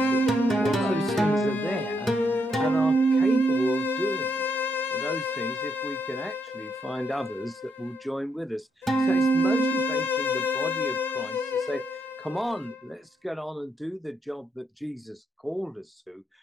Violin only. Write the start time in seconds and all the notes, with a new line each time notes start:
Already playing: C5
0.27 A#4
0.50 G#4
0.73 G4
1.18 G#4
2.08 A#4
2.54 C5
8.86 C5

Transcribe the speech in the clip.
to. All those things are there and are capable of doing those things if we can actually find others that will join with us. So it's motivating the body of Christ to say, come on, let's get on and do the job that Jesus called us to.